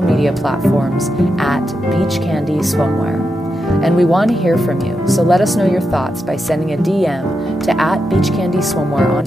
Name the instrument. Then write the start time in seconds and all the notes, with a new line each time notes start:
felt piano
0.02 D2 F3 A3 D4
0.25 A2
0.47 F3 E4
0.72 A2
0.92 D3 F4
1.17 A2
1.39 D3 G4
1.62 A2
1.83 A2 G4 C5
1.87 E4
2.09 E3
2.31 A2
2.54 E3
2.73 A2 C4 A4
2.77 E4
2.98 E3
3.20 A2
3.42 E3
3.63 D4 G4
3.67 G2 A#3
3.88 D3
4.10 F3
4.34 D3
4.52 F4
4.57 F3
4.79 D3
4.98 G2 E4
5.25 D3
5.43 A#2 F3 A#3 D4
5.68 F3
5.88 A#2
6.12 F3
6.34 A#2
6.57 F3
6.80 A#2
7.02 F3
7.22 D2 F3 A3 D4
7.46 A2
7.68 F3 E4
7.92 A2
8.11 D3 F4
8.35 A2
8.56 D3 G4
8.77 A2
8.97 D2 E4 F4 C5